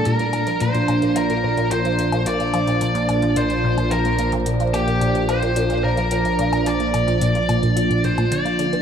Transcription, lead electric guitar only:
\new Staff \with { instrumentName = "Lead electric guitar" } { \time 4/4 \key bes \major \tempo 4 = 109 bes'4 c''4 bes'4 c''4 | d''2 c''4 bes'8. r16 | r8 g'4 c''4 bes'4. | d''2~ d''8 c''8 d''4 | }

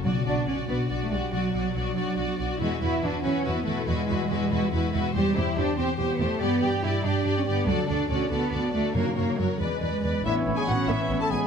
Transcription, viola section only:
\new Staff \with { instrumentName = "Viola section" } { \time 6/8 \key b \minor \tempo 4. = 94 << { fis'8 fis'8 fis'8 fis'8 fis'8 fis'8 | fis'8 fis'8 fis'8 fis'8 fis'8 fis'8 | e'8 e'8 e'8 e'8 e'8 e'8 | e'8 e'8 e'8 e'8 e'8 e'8 |
g'8 g'8 g'8 g'8 g'8 g'8 | g'8 g'8 g'8 g'8 g'8 g'8 | fis'8 fis'8 fis'8 fis'8 fis'8 fis'8 | fis'8 fis'8 fis'8 b'8 b'8 b'8 |
\key a \major b8 b8 b8 b8 b8 b8 | } \\ { r2. | r2. | r2. | r2. |
r2. | r2. | r2. | r2. |
cis'2. | } >> }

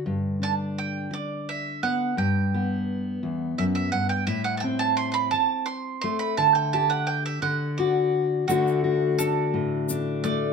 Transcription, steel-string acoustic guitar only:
\new Staff \with { instrumentName = "Steel-string acoustic guitar" } { \time 6/8 \key d \mixolydian \tempo 4. = 57 << { r8 d'2 b8 | r8 b2~ b8 | r8 c'2 a8 | r8 g'4 r8 fis'4 |
<a d' fis'>8 fis'8 d'4 d'4 | } \\ { <g, d>2. | g,4. e,8 fis,8 g,8 | a,4. r4. | d4. d4. |
d4. a,4 a8 | } >> }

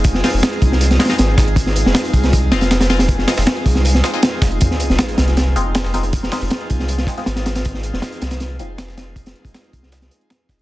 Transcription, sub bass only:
\new Staff \with { instrumentName = "Sub bass" } { \clef bass \time 4/4 \key f \minor \tempo 4 = 158 f,,8 r16 f,,16 r8 c,4 r8 aes,,4~ | aes,,8. f,,16 r8 c,4 f,,4.~ | f,,8 r16 f,,16 r8 c,4 r4 f,,8 | r8. f,,16 r8 c,4 f,,4.~ |
f,,8 r16 f,,16 r8 c,4 r8 aes,,4~ | aes,,8. f,,16 r8 c,4 f,,4.~ | f,,8 r16 f,,16 r8 c,4 r4 f,,8 | }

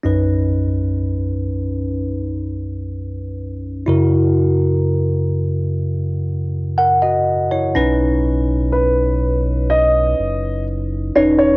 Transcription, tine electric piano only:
<<
  \new Staff \with { instrumentName = "Tine electric piano" } { \time 4/4 \key b \major \tempo 4 = 62 << { r1 | r2. <ais' fis''>16 <fis' dis''>8 <e' cis''>16~ | <e' cis''>16 r2. r8. | } \\ { <cis' dis' b'>1 | <e' fis' ais'>2~ <e' fis' ais'>8 r4. | <cis' dis' b'>2 r4. <cis' dis' b'>8 | } >> }
  \new Staff \with { instrumentName = "Tine electric piano" } { \clef bass \time 4/4 \key b \major <b,, fis,>1 | <fis, cis>1 | r1 | }
>>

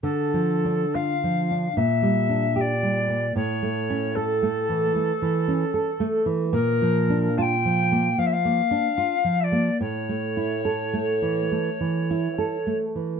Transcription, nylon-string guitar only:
\new Staff \with { instrumentName = "Nylon-string guitar" } { \time 4/4 \key a \phrygian \tempo 4 = 74 \tuplet 3/2 { d8 f8 d'8 f'8 f8 d'8 bes,8 g8 d'8 g'8 g8 bes8 } | \tuplet 3/2 { a,8 a8 cis'8 a'8 a8 e8 a8 e8 cis'8 a'8 a8 e8 } | \tuplet 3/2 { bes,8 f8 d'8 f'8 f8 bes8 f8 bes8 d'8 f'8 f8 bes8 } | \tuplet 3/2 { a,8 a8 e'8 a'8 a8 e8 a8 e8 e'8 a'8 a8 e8 } | }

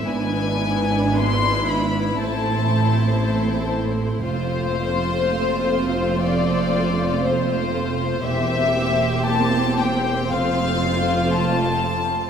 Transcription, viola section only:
\new Staff \with { instrumentName = "Viola section" } { \time 4/4 \key f \lydian \tempo 4 = 59 << { d'2 c'2 | c'1 | c'1 | } \\ { b2 a2 | a1 | bes2 a2 | } >> }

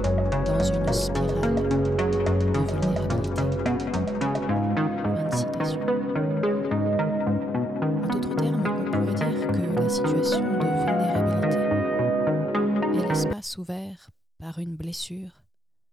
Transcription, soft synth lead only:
\new Staff \with { instrumentName = "Soft synth lead" } { \time 4/4 \key gis \minor \tempo 4 = 108 cis''2 gis'2~ | gis'2. r4 | eis''4 dis''4 b'4 cis''4 | dis''2 r2 |
r4. b'4 fis''4 eis''8 | dis''8 dis''2. r8 | }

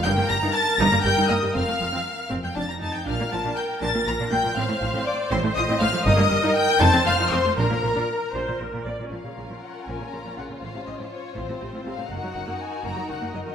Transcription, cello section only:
\new Staff \with { instrumentName = "Cello section" } { \clef bass \time 6/8 \key bes \major \tempo 4. = 80 g,16 g,16 g,16 g,16 r8 g,16 g,16 g,16 g,16 g,16 g,16 | f,16 f,16 f,16 f,16 r8 f,16 f,16 f,16 f,16 f,16 f,16 | bes,16 bes,16 bes,16 bes,16 r8 bes,16 bes,16 bes,16 bes,16 bes,16 bes,16 | a,16 a,16 a,16 a,16 r8 a,16 a,16 a,16 a,16 a,16 a,16 |
g,16 g,16 g,16 g,16 r8 f,16 f,16 f,16 f,16 f,16 f,16 | bes,16 bes,16 bes,16 bes,16 r8 bes,16 bes,16 bes,16 bes,16 bes,16 bes,16 | \key bes \minor bes,16 bes,16 bes,16 bes,16 r8 bes,16 bes,16 bes,16 bes,16 bes,16 bes,16 | a,16 a,16 a,16 a,16 r8 a,16 a,16 a,16 a,16 a,16 a,16 |
ges,16 ges,16 ges,16 ges,16 r8 ges,16 ges,16 ges,16 ges,16 ges,16 ges,16 | }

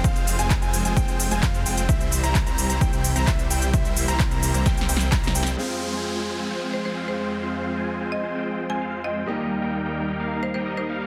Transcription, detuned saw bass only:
\new Staff \with { instrumentName = "Detuned saw bass" } { \clef bass \time 4/4 \key f \minor \tempo 4 = 130 f,,8. f,,8 f,,8 f,,16 f,,16 f,,8 f,,16 f,8 f,,8 | c,8. c,8 c,8 c,16 c,16 c,8 c,16 c,8 c,8 | c,8. c,8 c,8 c,16 c,16 c,16 c,8 c,16 c,16 c,8 | r1 |
r1 | r1 | }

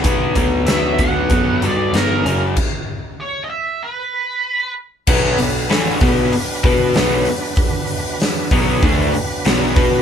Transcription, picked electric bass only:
\new Staff \with { instrumentName = "Picked electric bass" } { \clef bass \time 4/4 \key b \minor \tempo 4 = 96 b,,8 d,8 d,8 d,8 fis,8 g,8 g,,8 fis,,8 | r1 | b,,8 b,,8 a,,8 b,,8 r8 b,8 b,,8 r8 | r4. b,,8 d,8 r8 b,,8 b,8 | }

